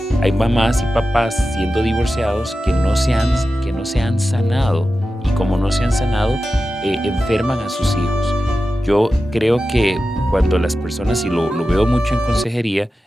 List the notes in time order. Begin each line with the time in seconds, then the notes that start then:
0.00 F#4
0.10 G1 G2 B3 D4 F4, kick
0.52 B3 E5
0.74 D3 F4 G5, kick
1.15 D4
1.38 D2 G2, kick
1.80 B3
2.02 D3 F4 E5, kick
2.27 D5
2.44 D4 E5
2.66 C2 C3 A#3 C4 E4, kick
3.07 G3
3.20 A#3
3.31 E3 E4, kick
3.74 C4
3.96 G2, kick
4.37 A#3
4.60 A#2, kick
5.02 A2
5.24 G1 G2 B3 D4 F4, kick
5.67 B3 E5
5.89 D3 F4 G5, kick
6.30 B3
6.43 D4
6.53 D2 G2, kick
6.95 B3
7.18 D3 F4 E5, kick
7.43 D5
7.61 B3
7.65 D5
7.72 D4
7.82 G1 G2 B3 D4 F4, kick
8.24 B3
8.47 D3 F4, kick
8.88 D4
9.11 D2 G2, kick
9.53 B3
9.57 G5
9.75 B2 A#5, kick
9.97 A1
10.15 B1 C3
10.28 D2
10.40 D2 D3 C4 F#4, kick
10.81 C4
11.05 A3 F#4 F5, kick
11.29 D5
11.46 F#4
11.51 D5
11.69 A1 A2, kick
12.10 C4
12.33 A3 F#4, kick